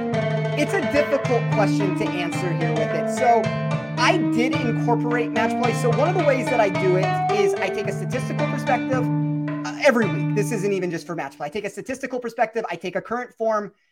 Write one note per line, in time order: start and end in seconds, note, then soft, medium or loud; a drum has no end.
0.00 0.13 A#3 medium
0.13 0.20 A3 medium
0.13 darbuka dum medium
0.21 0.29 A3 medium
0.27 0.36 A3 medium
0.27 darbuka ka soft
0.37 0.43 A3 soft
0.45 0.51 A3 medium
0.52 0.57 A3 soft
0.52 darbuka ka soft
0.58 0.65 A3 medium
0.66 0.72 A3 soft
0.66 darbuka tek medium
0.74 0.81 A3 medium
0.82 0.89 A3 medium
0.82 darbuka ka medium
0.96 1.24 A3 medium
0.96 darbuka tek medium
1.12 darbuka ka medium
1.24 1.52 C4 medium
1.24 darbuka dum medium
1.51 1.80 D4 medium
1.51 darbuka dum medium
1.80 2.06 D#4 medium
1.80 darbuka tek medium
1.94 darbuka ka soft
2.06 2.32 D4 medium
2.06 darbuka ka soft
2.32 2.61 C4 medium
2.32 darbuka dum medium
2.49 darbuka ka soft
2.61 2.75 A#3 medium
2.76 3.16 A3 medium
2.91 darbuka tek medium
3.17 3.45 A3 medium
3.17 darbuka ka soft
3.32 darbuka ka soft
3.44 3.70 C4 medium
3.44 darbuka dum medium
3.71 3.97 D4 medium
3.71 darbuka dum medium
3.97 4.52 D#4 medium
3.97 darbuka tek medium
4.15 darbuka ka soft
4.27 darbuka ka soft
4.53 5.38 D4 medium
4.53 darbuka dum medium
4.70 darbuka ka soft
5.11 darbuka tek medium
5.36 5.64 A#3 medium
5.36 darbuka ka soft
5.51 darbuka ka soft
5.63 5.89 C4 medium
5.63 darbuka dum medium
5.91 5.98 D4 medium
5.91 darbuka dum medium
5.99 6.05 C4 medium
6.06 6.19 D4 medium
6.19 6.46 D#4 medium
6.19 darbuka tek medium
6.33 darbuka ka soft
6.47 6.75 D4 medium
6.47 darbuka ka soft
6.74 7.02 D#4 medium
6.74 darbuka dum medium
6.89 darbuka ka soft
7.03 7.29 F#4 medium
7.29 7.57 G4 loud
7.29 darbuka tek medium
7.56 8.13 A3 medium
7.56 darbuka ka soft
7.71 darbuka ka soft
7.85 darbuka dum medium
8.12 8.38 C4 medium
8.12 darbuka dum medium
8.26 darbuka ka soft
8.39 8.65 D4 medium
8.39 darbuka tek medium
8.53 darbuka ka soft
8.66 9.72 D4 medium
8.66 darbuka ka soft
8.93 darbuka dum medium
9.06 darbuka ka soft
9.35 darbuka ka soft
9.48 darbuka tek medium
9.77 darbuka ka soft
9.90 darbuka ka soft
10.02 10.28 D4 medium
10.02 darbuka dum medium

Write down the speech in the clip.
it's a difficult question to answer here with it. So I did incorporate match play. So one of the ways that I do it is I take a statistical perspective uh, every week. This isn't even just for match play. I take a statistical perspective, I take a current form,